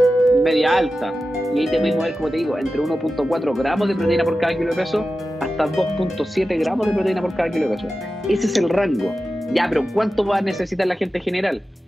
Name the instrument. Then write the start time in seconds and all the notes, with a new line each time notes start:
nylon-string guitar
Already playing: B2 B4
0.19 B3
0.45 C4
0.68 B3 G5
0.91 D4
1.14 B3
1.34 G4 F5
1.56 B3
1.66 D#5
1.78 G3
2.00 C3 D5
2.22 C4
2.44 D4
2.65 C4 C5
2.87 D#4
3.09 C4
3.31 G4
3.56 C4
3.77 G3
3.99 G2 A#4
4.24 D#3
4.48 F3
4.71 D#3 G5
4.96 D#4
5.19 D#3
5.41 G4 F5
5.65 D#3
5.73 D#5
5.87 G3
6.10 G#2 C5
6.35 G#3
6.58 A#3
6.83 G#3 G#5
7.07 C4
7.30 G#3
7.53 F4 G5
7.79 G#3
7.89 F5
8.01 F3
8.24 A#2 G4
8.48 A#3
8.74 C4
8.99 A#3 D#5
9.25 D#4
9.48 A#3
9.72 A#2 D5
9.98 G#3
10.26 G#3 F4
10.50 D#3 D5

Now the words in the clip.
media alta. Y ahí te puedes mover, como te digo, entre 1.4 gramos de proteína por cada kilo de peso hasta 2.7 gramos de proteína por cada kilo de peso. Ese es el rango. Ya, pero ¿cuánto va a necesitar la gente general?